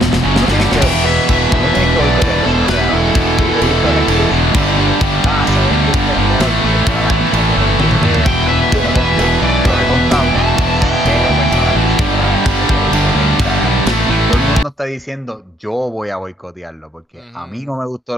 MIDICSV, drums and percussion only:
0, 0, Header, 1, 2, 480
1, 0, Start_track
1, 0, Key_signature, 1, "minor"
1, 0, Tempo, 465839
1, 847, Time_signature, 4, 2, 24, 8
1, 15073, End_track
2, 0, Start_track
2, 0, Title_t, "Drums"
2, 12, Note_on_c, 9, 38, 82
2, 115, Note_off_c, 9, 38, 0
2, 132, Note_on_c, 9, 38, 98
2, 235, Note_off_c, 9, 38, 0
2, 372, Note_on_c, 9, 38, 101
2, 475, Note_off_c, 9, 38, 0
2, 495, Note_on_c, 9, 38, 98
2, 598, Note_off_c, 9, 38, 0
2, 617, Note_on_c, 9, 38, 118
2, 720, Note_off_c, 9, 38, 0
2, 737, Note_on_c, 9, 38, 98
2, 840, Note_off_c, 9, 38, 0
2, 842, Note_on_c, 9, 49, 127
2, 842, Note_on_c, 9, 57, 69
2, 848, Note_on_c, 9, 36, 113
2, 945, Note_off_c, 9, 49, 0
2, 945, Note_off_c, 9, 57, 0
2, 951, Note_off_c, 9, 36, 0
2, 1327, Note_on_c, 9, 57, 71
2, 1328, Note_on_c, 9, 36, 86
2, 1430, Note_off_c, 9, 57, 0
2, 1431, Note_off_c, 9, 36, 0
2, 1568, Note_on_c, 9, 36, 94
2, 1671, Note_off_c, 9, 36, 0
2, 1802, Note_on_c, 9, 57, 61
2, 1905, Note_off_c, 9, 57, 0
2, 2282, Note_on_c, 9, 57, 62
2, 2287, Note_on_c, 9, 36, 89
2, 2385, Note_off_c, 9, 57, 0
2, 2390, Note_off_c, 9, 36, 0
2, 2763, Note_on_c, 9, 57, 60
2, 2770, Note_on_c, 9, 38, 115
2, 2866, Note_off_c, 9, 57, 0
2, 2873, Note_off_c, 9, 38, 0
2, 3247, Note_on_c, 9, 57, 66
2, 3248, Note_on_c, 9, 36, 92
2, 3350, Note_off_c, 9, 57, 0
2, 3351, Note_off_c, 9, 36, 0
2, 3489, Note_on_c, 9, 36, 94
2, 3592, Note_off_c, 9, 36, 0
2, 3725, Note_on_c, 9, 57, 64
2, 3828, Note_off_c, 9, 57, 0
2, 4206, Note_on_c, 9, 57, 67
2, 4309, Note_off_c, 9, 57, 0
2, 4685, Note_on_c, 9, 36, 117
2, 4686, Note_on_c, 9, 57, 70
2, 4788, Note_off_c, 9, 36, 0
2, 4789, Note_off_c, 9, 57, 0
2, 5163, Note_on_c, 9, 36, 88
2, 5166, Note_on_c, 9, 57, 72
2, 5266, Note_off_c, 9, 36, 0
2, 5269, Note_off_c, 9, 57, 0
2, 5401, Note_on_c, 9, 36, 91
2, 5504, Note_off_c, 9, 36, 0
2, 5637, Note_on_c, 9, 57, 65
2, 5740, Note_off_c, 9, 57, 0
2, 6119, Note_on_c, 9, 36, 86
2, 6121, Note_on_c, 9, 57, 62
2, 6222, Note_off_c, 9, 36, 0
2, 6224, Note_off_c, 9, 57, 0
2, 6597, Note_on_c, 9, 57, 68
2, 6604, Note_on_c, 9, 38, 121
2, 6700, Note_off_c, 9, 57, 0
2, 6707, Note_off_c, 9, 38, 0
2, 7076, Note_on_c, 9, 36, 101
2, 7077, Note_on_c, 9, 57, 64
2, 7179, Note_off_c, 9, 36, 0
2, 7180, Note_off_c, 9, 57, 0
2, 7315, Note_on_c, 9, 36, 96
2, 7418, Note_off_c, 9, 36, 0
2, 7558, Note_on_c, 9, 57, 67
2, 7661, Note_off_c, 9, 57, 0
2, 8033, Note_on_c, 9, 48, 70
2, 8136, Note_off_c, 9, 48, 0
2, 8151, Note_on_c, 9, 47, 68
2, 8254, Note_off_c, 9, 47, 0
2, 8273, Note_on_c, 9, 45, 97
2, 8376, Note_off_c, 9, 45, 0
2, 8392, Note_on_c, 9, 43, 91
2, 8495, Note_off_c, 9, 43, 0
2, 8511, Note_on_c, 9, 36, 114
2, 8513, Note_on_c, 9, 57, 69
2, 8614, Note_off_c, 9, 36, 0
2, 8616, Note_off_c, 9, 57, 0
2, 8986, Note_on_c, 9, 57, 74
2, 8988, Note_on_c, 9, 36, 95
2, 9089, Note_off_c, 9, 57, 0
2, 9091, Note_off_c, 9, 36, 0
2, 9227, Note_on_c, 9, 36, 84
2, 9330, Note_off_c, 9, 36, 0
2, 9468, Note_on_c, 9, 57, 66
2, 9571, Note_off_c, 9, 57, 0
2, 9945, Note_on_c, 9, 57, 68
2, 9946, Note_on_c, 9, 36, 88
2, 10048, Note_off_c, 9, 57, 0
2, 10049, Note_off_c, 9, 36, 0
2, 10419, Note_on_c, 9, 57, 60
2, 10426, Note_on_c, 9, 38, 119
2, 10522, Note_off_c, 9, 57, 0
2, 10529, Note_off_c, 9, 38, 0
2, 10903, Note_on_c, 9, 57, 68
2, 10906, Note_on_c, 9, 36, 89
2, 11006, Note_off_c, 9, 57, 0
2, 11009, Note_off_c, 9, 36, 0
2, 11148, Note_on_c, 9, 36, 92
2, 11251, Note_off_c, 9, 36, 0
2, 11391, Note_on_c, 9, 57, 62
2, 11494, Note_off_c, 9, 57, 0
2, 11874, Note_on_c, 9, 57, 61
2, 11977, Note_off_c, 9, 57, 0
2, 12354, Note_on_c, 9, 36, 120
2, 12354, Note_on_c, 9, 57, 66
2, 12457, Note_off_c, 9, 36, 0
2, 12457, Note_off_c, 9, 57, 0
2, 12837, Note_on_c, 9, 57, 76
2, 12838, Note_on_c, 9, 36, 91
2, 12940, Note_off_c, 9, 57, 0
2, 12941, Note_off_c, 9, 36, 0
2, 13078, Note_on_c, 9, 36, 95
2, 13181, Note_off_c, 9, 36, 0
2, 13322, Note_on_c, 9, 57, 72
2, 13425, Note_off_c, 9, 57, 0
2, 13802, Note_on_c, 9, 36, 86
2, 13807, Note_on_c, 9, 57, 69
2, 13905, Note_off_c, 9, 36, 0
2, 13910, Note_off_c, 9, 57, 0
2, 14286, Note_on_c, 9, 57, 69
2, 14293, Note_on_c, 9, 38, 110
2, 14389, Note_off_c, 9, 57, 0
2, 14397, Note_off_c, 9, 38, 0
2, 14765, Note_on_c, 9, 36, 97
2, 14766, Note_on_c, 9, 57, 68
2, 14868, Note_off_c, 9, 36, 0
2, 14869, Note_off_c, 9, 57, 0
2, 15007, Note_on_c, 9, 36, 95
2, 15073, Note_off_c, 9, 36, 0
2, 15073, End_track
0, 0, End_of_file